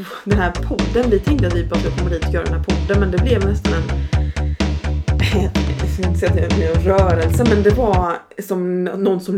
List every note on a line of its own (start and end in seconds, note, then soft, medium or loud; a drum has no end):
0.31 0.48 A1 loud
0.31 kick loud
0.31 closed hi-hat medium
0.55 0.72 A1 loud
0.55 closed hi-hat medium
0.79 0.96 A1 loud
0.79 snare loud
0.79 closed hi-hat medium
1.03 1.20 A1 medium
1.03 closed hi-hat medium
1.27 1.44 A1 loud
1.27 kick medium
1.27 closed hi-hat medium
1.39 mid tom medium
1.50 1.67 A1 loud
1.50 closed hi-hat medium
1.74 1.91 A1 medium
1.74 snare loud
1.74 closed hi-hat medium
1.86 mid tom medium
1.98 2.15 C#2 medium
1.98 closed hi-hat medium
2.22 2.39 D2 loud
2.22 closed hi-hat medium
2.46 2.62 D2 medium
2.46 closed hi-hat medium
2.69 2.86 D2 loud
2.69 snare loud
2.69 closed hi-hat medium
2.94 3.10 D2 medium
2.94 kick medium
2.94 closed hi-hat medium
3.17 3.34 D2 loud
3.17 kick medium
3.17 closed hi-hat medium
3.29 mid tom medium
3.41 3.58 D2 loud
3.41 closed hi-hat medium
3.65 3.82 D2 medium
3.65 snare loud
3.65 closed hi-hat medium
3.77 mid tom medium
3.89 4.05 C#2 loud
3.89 closed hi-hat medium
4.13 4.29 D2 loud
4.13 kick loud
4.13 closed hi-hat medium
4.36 4.53 D2 loud
4.36 closed hi-hat medium
4.60 4.77 D2 loud
4.60 snare loud
4.60 closed hi-hat medium
4.84 5.01 D2 loud
4.84 closed hi-hat medium
5.08 5.25 D2 loud
5.08 kick medium
5.08 closed hi-hat medium
5.20 mid tom medium
5.31 5.48 D2 loud
5.31 closed hi-hat medium
5.55 5.72 D2 medium
5.55 snare loud
5.55 closed hi-hat medium
5.67 mid tom medium
5.79 5.96 D2 medium
5.79 closed hi-hat medium
6.03 6.20 E2 loud
6.03 closed hi-hat medium
6.27 6.43 E2 loud
6.27 closed hi-hat medium
6.27 mid tom medium
6.50 6.67 E2 loud
6.50 snare loud
6.50 closed hi-hat medium
6.74 6.91 E2 medium
6.74 kick medium
6.74 closed hi-hat medium
6.98 7.15 E2 loud
6.98 kick medium
6.98 closed hi-hat medium
7.10 mid tom medium
7.22 7.39 E2 loud
7.22 closed hi-hat medium
7.34 mid tom medium
7.46 7.63 E2 medium
7.46 snare loud
7.46 closed hi-hat medium
7.70 7.86 G#1 medium
7.70 kick medium
7.70 closed hi-hat medium
7.93 8.04 A1 loud
7.93 kick loud
7.93 closed hi-hat medium